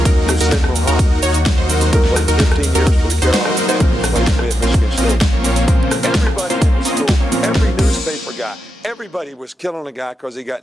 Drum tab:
CC |----------------|----------------|----------------|----------------|
RD |x---x---x---x---|x---x---x---x---|----------------|----------------|
HH |x-oxx-oxx-oxx-ox|x-oxxxoxx-oxx-ox|x-oxx-oxx-oxx-ox|x-oxx-oxx-oxx-ox|
SH |x-xxx-xxx-xxx-xx|x-xxx-xxx-xxx-xx|x-xxx-xxx-xxx-xx|x-xxx-xxx-xxx-xx|
SD |--r-or------o---|-or-or------or--|--r-or------o---|--r-or------o---|
BD |o---o---o---o---|o---o---o-------|o---o---o---o---|o---o---o---o---|

CC |--x-------------|
RD |----------------|
HH |----------------|
SH |----------------|
SD |o---------------|
BD |o-o-------------|